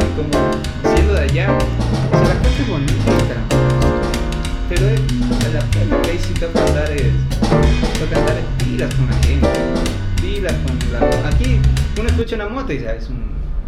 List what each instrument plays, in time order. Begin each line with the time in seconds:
0.00 upright bass F2, ride
0.32 upright bass D2, upright piano A3 D#4 F4 G4 C5, hi-hat pedal, ride
0.52 ride
0.64 upright bass D#2, ride
0.84 upright piano A3 D#4 F4 G4 A4
0.96 upright bass D2, hi-hat pedal, ride
1.16 ride
1.28 upright bass C2, ride
1.47 upright piano A#3 D4 D#4 G4 C5
1.60 upright bass A#1, hi-hat pedal, ride
1.79 snare
1.91 upright bass F1, snare
2.02 floor tom
2.12 upright piano A3 D#4 F4 G4 C5, mid tom
2.23 upright bass A1, snare, hi-hat pedal
2.43 kick, crash
2.56 upright bass A#1
2.87 upright bass G#1, hi-hat pedal, ride
2.98 snare
3.07 upright piano A#3 D4 F4 G#4 C5, snare, ride
3.18 upright bass A#1, ride
3.49 upright bass C2, upright piano A#3 D4 F4 G#4 C5, hi-hat pedal, ride
3.70 ride
3.81 upright bass D2, upright piano A#3 D4 F4 G#4 C5, ride
4.01 snare
4.13 upright bass D#2, hi-hat pedal, ride
4.32 ride
4.44 upright bass F2, ride
4.76 upright bass C3, hi-hat pedal, ride
4.97 ride
5.08 upright bass B2, ride
5.20 snare
5.30 snare
5.40 upright bass A#2, hi-hat pedal, ride
5.60 ride
5.71 upright bass G#2, ride
5.91 upright piano B3 D4 F4 G#4 C#5, muted upright bass stroke
6.03 upright bass G2, hi-hat pedal, ride
6.23 ride
6.34 upright bass F2, ride
6.55 upright piano C4 F4 G4 A4 D#5, snare
6.67 upright bass D#2, hi-hat pedal, ride
6.86 ride
6.98 upright bass C2, ride
7.30 upright bass A1, hi-hat pedal
7.42 snare
7.51 upright piano A#3 F4 G4 A4 D5, mid tom
7.62 upright bass G1, kick, crash
7.82 muted upright bass stroke, snare
7.95 upright bass A1, hi-hat pedal, ride
8.14 upright piano A#3 F4 G4 A4 D5, snare, ride
8.27 upright bass A#1, ride
8.38 upright bass G1
8.48 upright bass F1
8.59 upright bass B1, hi-hat pedal, ride
8.79 ride
8.90 upright bass C2, ride
9.10 snare
9.21 upright bass D2, hi-hat pedal, ride
9.42 upright piano C4 E4 G4 A#4 D5, snare
9.53 upright bass E2, ride
9.74 snare
9.85 upright bass G2, hi-hat pedal, ride
10.17 upright bass F2, ride
10.49 upright bass D#2, hi-hat pedal, ride
10.67 ride
10.80 upright bass D2, ride
11.00 upright piano C4 D4 F#4 A4 D5
11.12 upright bass A#1, hi-hat pedal, ride
11.31 kick, ride
11.44 upright bass C2, ride
11.64 kick, ride
11.76 upright bass D2, hi-hat pedal, ride
11.96 ride
12.08 upright bass E2, ride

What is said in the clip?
Que como siendo de allá, o sea, la costa es bonita, La costa es bonita. pero es- en la plena que ahí sí toca andar es, toca andar es pilas con la gente. pilas con la Aquí uno escucha una moto y "Ah, es un